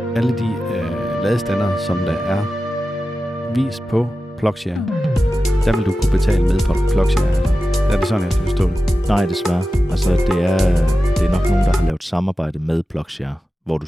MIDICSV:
0, 0, Header, 1, 6, 480
1, 0, Start_track
1, 0, Key_signature, -2, "minor"
1, 0, Tempo, 571429
1, 499, Time_signature, 4, 2, 24, 8
1, 9995, End_track
2, 0, Start_track
2, 0, Title_t, "Soft synth lead"
2, 0, Program_c, 0, 80
2, 24, Note_on_c, 0, 70, 100
2, 506, Note_on_c, 0, 72, 106
2, 518, Note_off_c, 0, 70, 0
2, 685, Note_on_c, 0, 75, 77
2, 698, Note_off_c, 0, 72, 0
2, 743, Note_on_c, 0, 74, 118
2, 755, Note_off_c, 0, 75, 0
2, 1213, Note_off_c, 0, 74, 0
2, 1218, Note_on_c, 0, 74, 116
2, 3825, Note_off_c, 0, 74, 0
2, 4106, Note_on_c, 0, 72, 86
2, 4345, Note_on_c, 0, 70, 98
2, 4357, Note_off_c, 0, 72, 0
2, 4582, Note_off_c, 0, 70, 0
2, 4586, Note_on_c, 0, 69, 95
2, 5303, Note_on_c, 0, 70, 118
2, 5316, Note_off_c, 0, 69, 0
2, 6017, Note_off_c, 0, 70, 0
2, 6022, Note_on_c, 0, 72, 101
2, 6259, Note_on_c, 0, 74, 119
2, 6272, Note_off_c, 0, 72, 0
2, 7219, Note_off_c, 0, 74, 0
2, 8421, Note_on_c, 0, 72, 94
2, 9145, Note_on_c, 0, 74, 109
2, 9158, Note_off_c, 0, 72, 0
2, 9523, Note_on_c, 0, 75, 99
2, 9535, Note_off_c, 0, 74, 0
2, 9621, Note_on_c, 0, 77, 108
2, 9634, Note_off_c, 0, 75, 0
2, 9995, Note_off_c, 0, 77, 0
2, 9995, End_track
3, 0, Start_track
3, 0, Title_t, "Kalimba"
3, 0, Program_c, 1, 108
3, 4335, Note_on_c, 1, 70, 78
3, 4467, Note_off_c, 1, 70, 0
3, 4472, Note_on_c, 1, 67, 72
3, 4572, Note_off_c, 1, 67, 0
3, 4577, Note_on_c, 1, 65, 71
3, 4701, Note_off_c, 1, 65, 0
3, 4715, Note_on_c, 1, 70, 74
3, 4808, Note_off_c, 1, 70, 0
3, 4816, Note_on_c, 1, 67, 75
3, 4940, Note_off_c, 1, 67, 0
3, 4951, Note_on_c, 1, 65, 74
3, 5051, Note_off_c, 1, 65, 0
3, 5056, Note_on_c, 1, 70, 73
3, 5135, Note_off_c, 1, 70, 0
3, 5191, Note_on_c, 1, 67, 71
3, 5252, Note_off_c, 1, 67, 0
3, 5294, Note_on_c, 1, 65, 97
3, 5427, Note_off_c, 1, 65, 0
3, 5432, Note_on_c, 1, 70, 68
3, 5532, Note_off_c, 1, 70, 0
3, 5533, Note_on_c, 1, 67, 78
3, 5614, Note_off_c, 1, 67, 0
3, 5669, Note_on_c, 1, 65, 99
3, 5765, Note_off_c, 1, 65, 0
3, 5776, Note_on_c, 1, 70, 75
3, 5908, Note_off_c, 1, 70, 0
3, 5914, Note_on_c, 1, 67, 77
3, 6013, Note_off_c, 1, 67, 0
3, 6018, Note_on_c, 1, 65, 73
3, 6142, Note_off_c, 1, 65, 0
3, 6154, Note_on_c, 1, 70, 75
3, 6248, Note_off_c, 1, 70, 0
3, 6255, Note_on_c, 1, 67, 75
3, 6380, Note_off_c, 1, 67, 0
3, 6393, Note_on_c, 1, 65, 76
3, 6492, Note_off_c, 1, 65, 0
3, 6497, Note_on_c, 1, 70, 75
3, 6576, Note_off_c, 1, 70, 0
3, 6636, Note_on_c, 1, 67, 74
3, 6694, Note_off_c, 1, 67, 0
3, 6738, Note_on_c, 1, 65, 89
3, 6868, Note_off_c, 1, 65, 0
3, 6875, Note_on_c, 1, 70, 77
3, 6973, Note_off_c, 1, 70, 0
3, 6979, Note_on_c, 1, 67, 72
3, 7057, Note_off_c, 1, 67, 0
3, 7114, Note_on_c, 1, 65, 101
3, 7208, Note_off_c, 1, 65, 0
3, 7217, Note_on_c, 1, 70, 77
3, 7348, Note_off_c, 1, 70, 0
3, 7355, Note_on_c, 1, 67, 74
3, 7453, Note_off_c, 1, 67, 0
3, 7460, Note_on_c, 1, 65, 71
3, 7583, Note_off_c, 1, 65, 0
3, 7593, Note_on_c, 1, 70, 77
3, 7687, Note_off_c, 1, 70, 0
3, 7700, Note_on_c, 1, 67, 84
3, 7823, Note_off_c, 1, 67, 0
3, 7836, Note_on_c, 1, 65, 76
3, 7934, Note_off_c, 1, 65, 0
3, 7936, Note_on_c, 1, 70, 73
3, 8016, Note_off_c, 1, 70, 0
3, 8074, Note_on_c, 1, 67, 75
3, 8134, Note_off_c, 1, 67, 0
3, 8175, Note_on_c, 1, 65, 96
3, 8307, Note_off_c, 1, 65, 0
3, 8312, Note_on_c, 1, 70, 76
3, 8412, Note_off_c, 1, 70, 0
3, 8419, Note_on_c, 1, 67, 73
3, 8497, Note_off_c, 1, 67, 0
3, 8554, Note_on_c, 1, 65, 94
3, 8647, Note_off_c, 1, 65, 0
3, 8660, Note_on_c, 1, 70, 80
3, 8790, Note_off_c, 1, 70, 0
3, 8798, Note_on_c, 1, 67, 78
3, 8895, Note_off_c, 1, 67, 0
3, 8897, Note_on_c, 1, 65, 73
3, 9021, Note_off_c, 1, 65, 0
3, 9037, Note_on_c, 1, 70, 74
3, 9129, Note_off_c, 1, 70, 0
3, 9137, Note_on_c, 1, 67, 78
3, 9261, Note_off_c, 1, 67, 0
3, 9272, Note_on_c, 1, 65, 71
3, 9372, Note_off_c, 1, 65, 0
3, 9377, Note_on_c, 1, 70, 76
3, 9456, Note_off_c, 1, 70, 0
3, 9513, Note_on_c, 1, 67, 70
3, 9573, Note_off_c, 1, 67, 0
3, 9615, Note_on_c, 1, 65, 104
3, 9747, Note_off_c, 1, 65, 0
3, 9753, Note_on_c, 1, 70, 76
3, 9852, Note_off_c, 1, 70, 0
3, 9857, Note_on_c, 1, 67, 75
3, 9936, Note_off_c, 1, 67, 0
3, 9995, End_track
4, 0, Start_track
4, 0, Title_t, "Analog synth pad"
4, 0, Program_c, 2, 89
4, 0, Note_on_c, 2, 43, 70
4, 0, Note_on_c, 2, 50, 68
4, 0, Note_on_c, 2, 58, 77
4, 0, Note_on_c, 2, 65, 71
4, 0, Note_on_c, 2, 70, 74
4, 3376, Note_off_c, 2, 58, 0
4, 3377, Note_off_c, 2, 70, 0
4, 3378, Note_off_c, 2, 65, 0
4, 3379, Note_off_c, 2, 43, 0
4, 3379, Note_off_c, 2, 50, 0
4, 5022, Note_on_c, 2, 67, 70
4, 9995, Note_off_c, 2, 67, 0
4, 9995, End_track
5, 0, Start_track
5, 0, Title_t, "Analog synth bass"
5, 0, Program_c, 3, 38
5, 4337, Note_on_c, 3, 31, 101
5, 4711, Note_on_c, 3, 26, 94
5, 4723, Note_off_c, 3, 31, 0
5, 4792, Note_off_c, 3, 26, 0
5, 5055, Note_on_c, 3, 31, 81
5, 5498, Note_off_c, 3, 31, 0
5, 5537, Note_on_c, 3, 26, 82
5, 5642, Note_off_c, 3, 26, 0
5, 5676, Note_on_c, 3, 31, 94
5, 6220, Note_off_c, 3, 31, 0
5, 6256, Note_on_c, 3, 31, 106
5, 6635, Note_on_c, 3, 26, 94
5, 6647, Note_off_c, 3, 31, 0
5, 6714, Note_off_c, 3, 26, 0
5, 6978, Note_on_c, 3, 31, 81
5, 7304, Note_off_c, 3, 31, 0
5, 7356, Note_on_c, 3, 29, 101
5, 7531, Note_off_c, 3, 29, 0
5, 7596, Note_on_c, 3, 31, 79
5, 7674, Note_off_c, 3, 31, 0
5, 8179, Note_on_c, 3, 31, 103
5, 8556, Note_on_c, 3, 26, 94
5, 8569, Note_off_c, 3, 31, 0
5, 8635, Note_off_c, 3, 26, 0
5, 8900, Note_on_c, 3, 31, 78
5, 9340, Note_off_c, 3, 31, 0
5, 9377, Note_on_c, 3, 26, 89
5, 9482, Note_off_c, 3, 26, 0
5, 9514, Note_on_c, 3, 31, 89
5, 9995, Note_off_c, 3, 31, 0
5, 9995, End_track
6, 0, Start_track
6, 0, Title_t, "Drums"
6, 3998, Note_on_c, 9, 48, 45
6, 4082, Note_off_c, 9, 48, 0
6, 4099, Note_on_c, 9, 47, 67
6, 4183, Note_off_c, 9, 47, 0
6, 4235, Note_on_c, 9, 45, 69
6, 4319, Note_off_c, 9, 45, 0
6, 4338, Note_on_c, 9, 36, 106
6, 4346, Note_on_c, 9, 69, 47
6, 4422, Note_off_c, 9, 36, 0
6, 4430, Note_off_c, 9, 69, 0
6, 4483, Note_on_c, 9, 69, 23
6, 4567, Note_off_c, 9, 69, 0
6, 4579, Note_on_c, 9, 42, 87
6, 4586, Note_on_c, 9, 69, 80
6, 4663, Note_off_c, 9, 42, 0
6, 4670, Note_off_c, 9, 69, 0
6, 4724, Note_on_c, 9, 69, 33
6, 4808, Note_off_c, 9, 69, 0
6, 4819, Note_on_c, 9, 37, 81
6, 4826, Note_on_c, 9, 69, 43
6, 4903, Note_off_c, 9, 37, 0
6, 4910, Note_off_c, 9, 69, 0
6, 4964, Note_on_c, 9, 69, 20
6, 5048, Note_off_c, 9, 69, 0
6, 5059, Note_on_c, 9, 42, 86
6, 5066, Note_on_c, 9, 69, 76
6, 5143, Note_off_c, 9, 42, 0
6, 5150, Note_off_c, 9, 69, 0
6, 5204, Note_on_c, 9, 69, 32
6, 5288, Note_off_c, 9, 69, 0
6, 5306, Note_on_c, 9, 69, 41
6, 5390, Note_off_c, 9, 69, 0
6, 5444, Note_on_c, 9, 69, 21
6, 5528, Note_off_c, 9, 69, 0
6, 5537, Note_on_c, 9, 36, 98
6, 5539, Note_on_c, 9, 42, 94
6, 5546, Note_on_c, 9, 69, 77
6, 5621, Note_off_c, 9, 36, 0
6, 5623, Note_off_c, 9, 42, 0
6, 5630, Note_off_c, 9, 69, 0
6, 5685, Note_on_c, 9, 69, 33
6, 5769, Note_off_c, 9, 69, 0
6, 5787, Note_on_c, 9, 69, 44
6, 5871, Note_off_c, 9, 69, 0
6, 5927, Note_on_c, 9, 69, 22
6, 6011, Note_off_c, 9, 69, 0
6, 6022, Note_on_c, 9, 37, 83
6, 6022, Note_on_c, 9, 42, 87
6, 6029, Note_on_c, 9, 69, 80
6, 6106, Note_off_c, 9, 37, 0
6, 6106, Note_off_c, 9, 42, 0
6, 6113, Note_off_c, 9, 69, 0
6, 6166, Note_on_c, 9, 69, 32
6, 6250, Note_off_c, 9, 69, 0
6, 6257, Note_on_c, 9, 36, 115
6, 6269, Note_on_c, 9, 69, 49
6, 6341, Note_off_c, 9, 36, 0
6, 6353, Note_off_c, 9, 69, 0
6, 6406, Note_on_c, 9, 69, 23
6, 6490, Note_off_c, 9, 69, 0
6, 6500, Note_on_c, 9, 42, 90
6, 6507, Note_on_c, 9, 69, 79
6, 6584, Note_off_c, 9, 42, 0
6, 6591, Note_off_c, 9, 69, 0
6, 6648, Note_on_c, 9, 69, 35
6, 6732, Note_off_c, 9, 69, 0
6, 6742, Note_on_c, 9, 37, 81
6, 6749, Note_on_c, 9, 69, 46
6, 6826, Note_off_c, 9, 37, 0
6, 6833, Note_off_c, 9, 69, 0
6, 6887, Note_on_c, 9, 69, 21
6, 6971, Note_off_c, 9, 69, 0
6, 6978, Note_on_c, 9, 36, 103
6, 6983, Note_on_c, 9, 42, 86
6, 6989, Note_on_c, 9, 69, 79
6, 7062, Note_off_c, 9, 36, 0
6, 7067, Note_off_c, 9, 42, 0
6, 7073, Note_off_c, 9, 69, 0
6, 7126, Note_on_c, 9, 69, 33
6, 7210, Note_off_c, 9, 69, 0
6, 7218, Note_on_c, 9, 36, 64
6, 7228, Note_on_c, 9, 69, 46
6, 7302, Note_off_c, 9, 36, 0
6, 7312, Note_off_c, 9, 69, 0
6, 7365, Note_on_c, 9, 69, 24
6, 7449, Note_off_c, 9, 69, 0
6, 7458, Note_on_c, 9, 42, 85
6, 7459, Note_on_c, 9, 36, 103
6, 7465, Note_on_c, 9, 69, 85
6, 7542, Note_off_c, 9, 42, 0
6, 7543, Note_off_c, 9, 36, 0
6, 7549, Note_off_c, 9, 69, 0
6, 7606, Note_on_c, 9, 69, 35
6, 7690, Note_off_c, 9, 69, 0
6, 7707, Note_on_c, 9, 69, 49
6, 7791, Note_off_c, 9, 69, 0
6, 7845, Note_on_c, 9, 69, 22
6, 7929, Note_off_c, 9, 69, 0
6, 7941, Note_on_c, 9, 37, 84
6, 7941, Note_on_c, 9, 42, 90
6, 7948, Note_on_c, 9, 69, 81
6, 8025, Note_off_c, 9, 37, 0
6, 8025, Note_off_c, 9, 42, 0
6, 8032, Note_off_c, 9, 69, 0
6, 8084, Note_on_c, 9, 69, 33
6, 8168, Note_off_c, 9, 69, 0
6, 8179, Note_on_c, 9, 36, 111
6, 8186, Note_on_c, 9, 69, 49
6, 8263, Note_off_c, 9, 36, 0
6, 8270, Note_off_c, 9, 69, 0
6, 8323, Note_on_c, 9, 69, 23
6, 8407, Note_off_c, 9, 69, 0
6, 8417, Note_on_c, 9, 42, 83
6, 8424, Note_on_c, 9, 69, 85
6, 8501, Note_off_c, 9, 42, 0
6, 8508, Note_off_c, 9, 69, 0
6, 8562, Note_on_c, 9, 69, 35
6, 8646, Note_off_c, 9, 69, 0
6, 8658, Note_on_c, 9, 37, 80
6, 8665, Note_on_c, 9, 69, 46
6, 8742, Note_off_c, 9, 37, 0
6, 8749, Note_off_c, 9, 69, 0
6, 8804, Note_on_c, 9, 69, 23
6, 8888, Note_off_c, 9, 69, 0
6, 8897, Note_on_c, 9, 42, 84
6, 8904, Note_on_c, 9, 69, 80
6, 8981, Note_off_c, 9, 42, 0
6, 8988, Note_off_c, 9, 69, 0
6, 9040, Note_on_c, 9, 69, 35
6, 9124, Note_off_c, 9, 69, 0
6, 9143, Note_on_c, 9, 69, 45
6, 9227, Note_off_c, 9, 69, 0
6, 9283, Note_on_c, 9, 69, 24
6, 9367, Note_off_c, 9, 69, 0
6, 9377, Note_on_c, 9, 42, 84
6, 9378, Note_on_c, 9, 36, 112
6, 9384, Note_on_c, 9, 69, 76
6, 9461, Note_off_c, 9, 42, 0
6, 9462, Note_off_c, 9, 36, 0
6, 9468, Note_off_c, 9, 69, 0
6, 9522, Note_on_c, 9, 69, 35
6, 9606, Note_off_c, 9, 69, 0
6, 9629, Note_on_c, 9, 69, 51
6, 9713, Note_off_c, 9, 69, 0
6, 9766, Note_on_c, 9, 69, 22
6, 9850, Note_off_c, 9, 69, 0
6, 9860, Note_on_c, 9, 37, 77
6, 9860, Note_on_c, 9, 42, 88
6, 9867, Note_on_c, 9, 69, 87
6, 9944, Note_off_c, 9, 37, 0
6, 9944, Note_off_c, 9, 42, 0
6, 9951, Note_off_c, 9, 69, 0
6, 9995, End_track
0, 0, End_of_file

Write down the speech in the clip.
Alle de øh, ladestander, som der er vist på PlugShare, der vil du kunne betale med PlugShare, eller er det sådan, jeg skal forstå det? Nej, desværre. Altså, det er, det er nok nogen, der har lavet samarbejde med PlugShare, hvor du